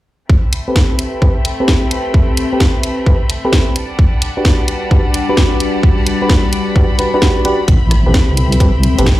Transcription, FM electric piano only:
0.68 1.20 C4 medium
0.68 1.20 G4 medium
0.68 1.20 A4 medium
0.68 1.20 B4 medium
1.22 1.31 C4 medium
1.22 1.31 G4 medium
1.22 1.31 A4 medium
1.22 1.31 B4 medium
1.60 2.49 C4 medium
1.60 2.49 G4 medium
1.60 2.49 A4 medium
1.60 2.49 B4 medium
2.53 3.05 C4 medium
2.53 3.05 G4 medium
2.53 3.05 A4 medium
2.53 3.05 B4 medium
3.07 3.16 C4 medium
3.07 3.16 G4 medium
3.07 3.16 A4 medium
3.07 3.16 B4 medium
3.45 3.75 C4 medium
3.45 3.75 G4 medium
3.45 3.75 A4 medium
3.45 3.75 B4 loud
4.37 4.89 D4 medium
4.37 4.89 F#4 medium
4.37 4.89 G4 medium
4.37 4.89 B4 medium
4.91 5.00 D4 medium
4.91 5.00 F#4 medium
4.91 5.00 G4 medium
4.91 5.00 B4 medium
5.29 6.18 D4 medium
5.29 6.18 F#4 medium
5.29 6.18 G4 medium
5.29 6.18 B4 medium
6.22 6.74 D4 medium
6.22 6.74 F#4 medium
6.22 6.74 G4 medium
6.22 6.74 B4 medium
6.76 6.85 D4 medium
6.76 6.85 F#4 medium
6.76 6.85 G4 medium
6.76 6.85 B4 medium
6.99 7.10 D4 medium
6.99 7.10 F#4 medium
6.99 7.10 G4 medium
6.99 7.10 B4 medium
7.14 7.21 D4 medium
7.14 7.21 F#4 medium
7.14 7.21 G4 medium
7.14 7.21 B4 loud
7.22 7.43 D4 medium
7.22 7.43 F#4 medium
7.22 7.43 G4 medium
7.22 7.43 B4 loud
7.45 7.59 D4 medium
7.45 7.59 F#4 medium
7.45 7.59 G4 medium
7.45 7.59 B4 loud
8.06 8.58 C4 medium
8.06 8.58 G4 medium
8.06 8.58 A4 medium
8.06 8.58 B4 medium
8.60 8.69 C4 medium
8.60 8.69 G4 medium
8.60 8.69 A4 medium
8.60 8.69 B4 medium
8.98 9.20 C4 medium
8.98 9.20 G4 medium
8.98 9.20 A4 medium
8.98 9.20 B4 medium

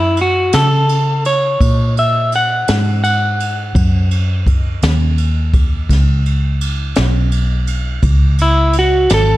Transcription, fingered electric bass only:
0.00 0.50 F#2 medium
0.54 1.58 C#3 medium
1.61 2.65 A#2 medium
2.69 3.72 G#2 medium
3.75 4.79 F#2 medium
4.83 5.87 D#2 medium
5.90 6.94 C#2 medium
6.98 8.01 B1 medium
8.04 9.07 C#2 medium
9.11 9.37 G#1 medium

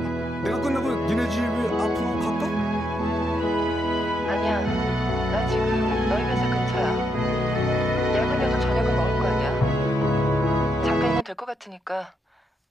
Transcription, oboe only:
0.00 0.86 B4 soft
0.84 3.40 C#5 soft
3.40 4.63 B4 soft
4.66 6.83 A4 soft
7.14 7.53 G#4 medium
7.55 7.98 A4 medium
7.97 9.61 B4 medium
9.62 11.21 C#5 medium

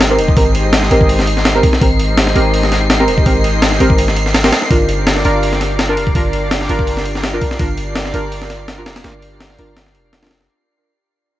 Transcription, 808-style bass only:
0.00 0.20 G#1 medium
0.19 0.35 D#1 medium
0.37 0.90 G#1 loud
0.91 1.62 G#1 medium
1.81 2.34 G#1 loud
2.36 3.09 G#1 loud
3.08 3.24 D#1 medium
3.26 3.79 G#1 loud
3.80 4.51 G#1 loud
4.71 5.23 G1 loud
5.25 5.99 G1 loud
5.97 6.13 F1 medium
6.15 6.68 G1 loud
6.69 7.40 G1 medium
7.60 8.13 G1 loud
8.14 8.88 G1 medium
8.86 9.03 F1 medium
9.04 9.57 G1 loud
9.59 9.96 G1 loud
9.95 10.48 F1 loud

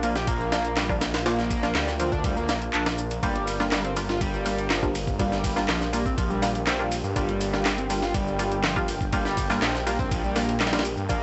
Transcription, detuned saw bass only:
0.00 1.72 A#1 loud
1.75 2.50 D2 loud
2.49 2.70 A#1 loud
2.74 3.20 A#1 medium
3.23 5.66 G1 loud
5.69 7.03 A#1 loud
7.04 7.14 G2 loud
7.16 9.59 G1 loud
9.62 10.97 A#1 loud
10.97 11.08 G2 loud
11.10 11.23 A#1 loud

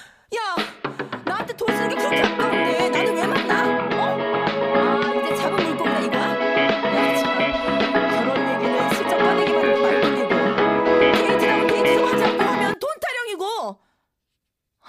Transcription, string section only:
1.68 3.87 G#3 medium
1.68 3.87 E4 medium
1.68 3.87 B4 medium
3.92 6.10 A#3 medium
3.92 6.10 G#4 medium
3.92 6.10 C#5 medium
6.14 8.32 C#4 medium
6.14 8.32 B4 medium
6.14 8.32 E5 medium
8.36 10.54 A#3 medium
8.36 10.54 G#4 medium
8.36 10.54 C#5 medium
10.59 12.74 G#3 medium
10.59 12.74 E4 medium
10.59 12.74 B4 loud

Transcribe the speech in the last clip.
야, 나한테 돈 쓰는 게 그렇게 아까운데 나는 왜 만나? 어? 아, 이제 잡은 물고기다 이거야? 야, 참. 결혼 얘기는 슬쩍 꺼내기만 해도 말 돌리고 데이트다운 데이트 좀 하자고 하면 돈 타령이고